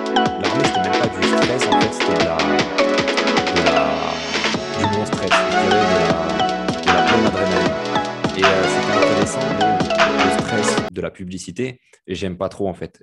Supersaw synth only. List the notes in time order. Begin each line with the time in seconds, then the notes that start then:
Already playing: A3 E4 F#4 B4 E5
0.16 A3 E4 F#4 B4 E5
0.45 A3 E4 F#4 B4 E5
0.84 A3 E4 F#4 B4 F#5
1.13 A3 E4 F#4 B4 E5
1.42 G#3 D4 F#4 B4 E5
1.72 G#3 D4 F#4 B4 E5
2.01 G#3 D4 F#4 B4 E5
2.40 G#3 D4 F#4 B4 F#5
2.69 G#3 D4 F#4 B4 E5
2.98 A3 C#4 G#4 B4 E5
3.28 A3 C#4 G#4 B4 E5
3.57 A3 C#4 G#4 B4 E5
4.54 A3 F#4 G#4 C#5 E5
4.84 A3 F#4 G#4 C#5 E5
5.13 A3 F#4 G#4 C#5 E5
5.52 A3 F#4 G#4 C#5 F#5
5.81 A3 F#4 G#4 C#5 E5
6.10 A3 E4 F#4 B4 E5
6.39 A3 E4 F#4 B4 E5
6.68 A3 E4 F#4 B4 E5
7.07 A3 E4 F#4 B4 F#5
7.37 A3 E4 F#4 B4 E5
7.66 G#3 D4 F#4 B4 E5
7.95 G#3 D4 F#4 B4 E5
8.24 G#3 D4 F#4 B4 E5
8.63 G#3 D4 F#4 B4 F#5
8.93 G#3 D4 F#4 B4 E5
9.22 A3 C#4 G#4 B4 E5
9.51 A3 C#4 G#4 B4 E5
9.80 A3 C#4 G#4 B4 E5
10.19 A3 C#4 G#4 B4 F#5
10.49 A3 C#4 G#4 B4 F#5
10.78 A3 F#4 G#4 C#5 E5